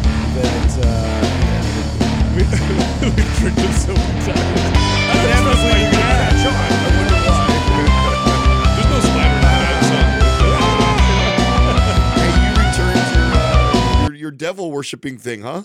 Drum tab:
CC |--------|--------|--------|x-------|
HH |o-o-o-o-|o-o-o-o-|o-o-----|--o-o-o-|
SD |--o---oo|--o---o-|--o-o-oo|--o---o-|
BD |o--oo--o|---oo---|oo-oo---|o--ooo-o|

CC |--------|--------|--------|x-------|
HH |o-o-o-o-|o-o-o-o-|o-o-o---|--o-o-o-|
SD |--o---o-|--o---o-|--o---oo|--o---o-|
BD |o--ooo-o|o--ooo-o|o--ooo--|o--ooo-o|

CC |--------|
HH |o-o-o-o-|
SD |--o---o-|
BD |o--ooo-o|